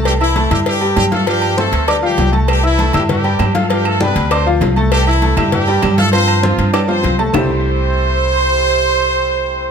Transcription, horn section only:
\new Staff \with { instrumentName = "Horn section" } { \time 4/4 \key c \major \tempo 4 = 198 << { g'8 e'4 g'8 g'4 g'8 a'8 | g'4 a'4 g'8 g'4 r8 | g'8 e'4 g'8 g'4. a'16. a'32 | g'8 a'8 b'4 c''8 r4. |
g'8 e'4 g'8 g'4. a'8 | c''4 f'4 g'8 c''4 r8 | c''1~ | c''1 | } \\ { g8 e4 g8 g4 g8 a8 | g4 a4 g8 g4 r8 | g8 e4 g8 g4. a8 | g8 a8 b4 c'8 r4. |
g8 e4 g8 g4. a8 | c'4 f4 g8 c'4 r8 | r1 | r1 | } >> }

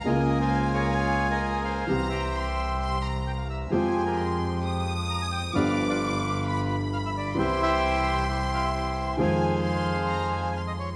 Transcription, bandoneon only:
\new Staff \with { instrumentName = "Bandoneon" } { \time 4/4 \key f \minor \tempo 4 = 132 << { ees''8. c''8. des''4~ des''16 ees''8. f''8~ | f''8 e''2 r8 g''16 f''16 e''8 | c''8. bes'8. r4. bes''16 aes''16 g''8 | f''8. d''8. r4. f''16 e''16 d''8 |
c''8 e''4. c''8 f''16 e''16 c''4 | f''2. f''16 ees''16 des''8 | } \\ { <aes' bes'>8. <f' aes'>8. <f' aes'>4~ <f' aes'>16 <aes' bes'>8. c''8~ | c''8 <g' c''>2 r4. | <g' aes'>8. g'2 r4 r16 | <b' d''>8. <f' b'>2 r4 r16 |
<e' g'>8 <g' c''>4. <e' g'>4 <e' g'>4 | <aes' c''>2. r4 | } >> }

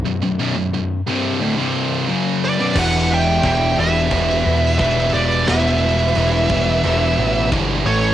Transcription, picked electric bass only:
\new Staff \with { instrumentName = "Picked electric bass" } { \clef bass \time 4/4 \key e \dorian \tempo 4 = 88 r1 | e,,4 e,,8 e,,8 e,,8 e,8 e,,8 e,,8 | e,,4 e,,8 e,,8 e,,8 a,,8 g,,8 a,,8 | }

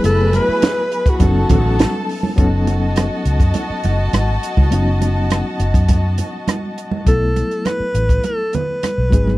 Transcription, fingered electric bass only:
\new Staff \with { instrumentName = "Fingered electric bass" } { \clef bass \time 4/4 \key b \mixolydian \tempo 4 = 102 fis,,8. r4 r16 fis,,8 a,,8. r8. | fis,,4~ fis,,16 r16 cis,16 fis,16 r8 fis,,8 gis,,8 r16 cis,16 | fis,,4~ fis,,16 r16 fis,,16 fis,4 r4 r16 | b,,8. r8. a,,8 r4 r16 b,,16 gis,,8 | }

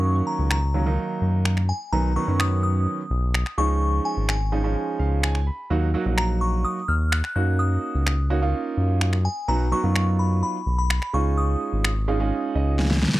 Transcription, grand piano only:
\new Staff \with { instrumentName = "Grand piano" } { \time 4/4 \key des \mixolydian \tempo 4 = 127 << { r1 | r1 | r2 r8 f''8 aes''8 ces'''8 | r1 |
r1 | r1 | r2 r8 ees''8 aes''4 | } \\ { <ees ges bes des'>4 r8 <ees ges bes des'>16 <ees ges bes ees'>4. r8. | <dis fis b dis'>8 <dis fis b dis'>16 <dis fis b des'>4. r4 r16 <f aes des' ees'>8~ | <f aes des' ees'>4 r8 <f aes des' ees'>16 <f aes des' ees'>4. r8. | <ges bes ees' ges'>8 <ges bes ees' ges'>16 <ges bes ees' ges'>4. r4 r16 <bes des' ees' ges'>8~ |
<bes des' ees' ges'>4 r8 <bes des' ees' ges'>16 <bes des' ees' f'>4. r8. | <fis b dis' fis'>8 <fis b dis' fis'>16 <fis b dis' f'>4. r4 r16 <aes des' ees' f'>8~ | <aes des' ees' f'>4 r8 <aes des' ees' f'>16 <aes des' ees' f'>4. r8. | } >> }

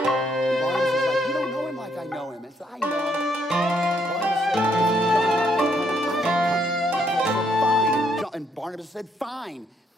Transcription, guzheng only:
\new Staff \with { instrumentName = "Guzheng" } { \clef bass \time 4/4 \tempo 4 = 88 c2. r4 | r4 f4. a,16 f16 a16 c'16 f'8~ | f'4 f4. a,4. | }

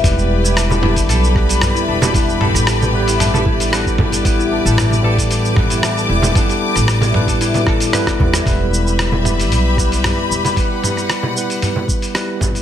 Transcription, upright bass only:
\new Staff \with { instrumentName = "Upright bass" } { \clef bass \time 4/4 \key e \minor \tempo 4 = 114 e,,2 b,,4~ b,,16 r16 e,,8~ | e,,8. a,,2.~ a,,16~ | a,,8. a,,2~ a,,8. e,,16 r16 | r8. a,,2~ a,,16 r8 e,16 r16 |
e,,2 b,,4~ b,,16 r16 e,,16 r16 | r1 | }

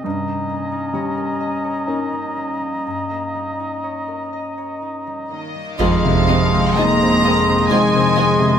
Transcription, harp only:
\new Staff \with { instrumentName = "Harp" } { \time 3/4 \key f \phrygian \tempo 4 = 62 <g, ees' ees''>16 g16 bes16 ees'16 des''16 bes'16 ees''16 des''16 ees'16 g16 bes16 g16 | g,16 bes16 g16 ees'16 des''16 bes'16 ees''16 des''16 ees'16 g16 bes16 g16 | f,16 c16 aes16 c16 ees'16 c16 aes16 c16 ees'16 c16 aes16 c16 | }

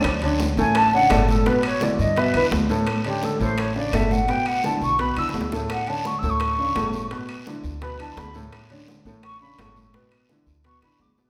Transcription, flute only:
\new Staff \with { instrumentName = "Flute" } { \time 4/4 \key g \lydian \tempo 4 = 170 r4. gis''8 a''8 fis''8 d''8 a'8 | b'8 cis''8 d''8 ees''8 e''8 b'8 r4 | r8 g'8 a'8 c''8 cis''8 d''8 e''8 fis''8 | g''8 fis''8 a''8 cis'''8 b''8 e'''8 r4 |
fis''8 a''8 \tuplet 3/2 { cis'''8 e'''8 cis'''8~ } cis'''2 | r2 b''8 a''8 b''8 r8 | r2 cis'''8 b''8 cis'''8 r8 | r2 cis'''8 b''8 d'''8 r8 | }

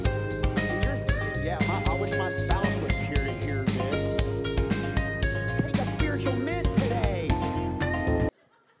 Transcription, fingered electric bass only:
\new Staff \with { instrumentName = "Fingered electric bass" } { \clef bass \time 4/4 \key des \lydian \tempo 4 = 116 aes,,8 aes,,8 aes,,8 aes,,8 aes,,8 c,8 aes,,8 aes,,8~ | aes,,8 aes,,8 aes,,8 aes,,8 aes,,8 aes,,8 aes,,8 g,,8 | aes,,8 aes,,8 aes,,8 aes,,8 aes,,8 bes,,8 aes,,8 aes,,8~ | aes,,8 aes,,8 aes,,8 aes,,8 f,,8 f,,8 f,,8 a,,8 | }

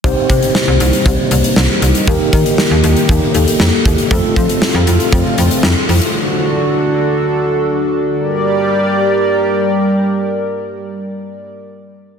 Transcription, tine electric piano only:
\new Staff \with { instrumentName = "Tine electric piano" } { \time 4/4 \key g \minor \tempo 4 = 118 <c' ees' g' c''>1 | <bes ees' g' bes'>2~ <bes ees' g' bes'>8 <bes ees' g' a'>4. | <a c' f' a'>1 | r1 |
r1 | r1 | }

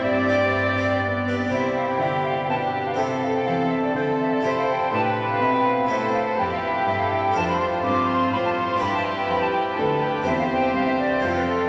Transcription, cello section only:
\new Staff \with { instrumentName = "Cello section" } { \clef bass \time 3/4 \key c \major \tempo 4 = 123 g,2~ g,8 r8 | c4 d4 b,4 | c4 e4 d4 | c4 a,4 b,4 |
a,4 f,4 g,4 | f,4 g,4 a,4 | g,4 f,4 d,4 | e,4 c,4 f,4 | }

